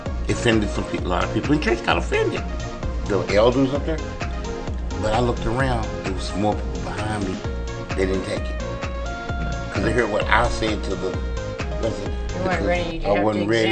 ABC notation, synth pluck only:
X:1
M:4/4
L:1/16
Q:1/4=130
K:Bbm
V:1 name="Synth pluck"
d z d z f e c2 z2 c z2 d3- | d2 d2 f e e z c4 e4 | c z c z f e B2 z2 B z2 c3- | c2 c2 f e e z B4 e4 |
d z d z f e c2 z2 c z2 d3- | d2 d2 f e e z c'4 e4 | c z c z f e c2 z2 c z2 c3 |]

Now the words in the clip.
it offended some people. A lot of people in church got offended. The elders up there. But I looked around, it was more people behind me. They didn't take it. Yeah. Because they heard what I said to the. listen, You weren't ready, you I have to wasn't ready.